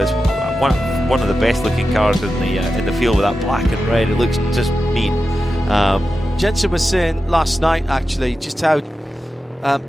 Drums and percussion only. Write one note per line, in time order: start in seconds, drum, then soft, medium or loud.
0.24 kick loud
0.24 closed hi-hat medium
0.70 kick loud
0.70 closed hi-hat medium
1.17 closed hi-hat soft
1.64 closed hi-hat medium
2.13 snare loud
2.13 closed hi-hat loud
2.62 snare soft
2.62 closed hi-hat medium
3.13 kick medium
3.13 closed hi-hat medium
3.65 kick loud
3.65 crash medium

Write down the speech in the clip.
is one one of the best looking cars in the uh, in the field with that black and red. It looks mm. just mean. Um, Jenson was saying last night actually just how um,